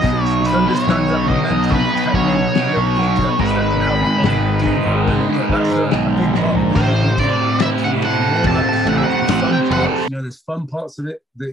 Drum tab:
CC |----------------|----------------|x---------------|
RD |----------------|----------------|--x-x-x-x-x-x-x-|
HH |o---o---o---o---|o---o---o---o---|----------------|
SD |----o-------o---|----o-------o-o-|----o-------o---|
FT |----------------|---------------o|----------------|
BD |o-----o-o-o----o|o-----o-o-o-----|o-o-----o-------|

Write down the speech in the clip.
So it's, it's understanding that momentum and the technique and the little details that can help your body do that. And, you know, that's a, a big part that we, we do constantly in warm-ups you know it could be fun parts you know there's fun parts of it the,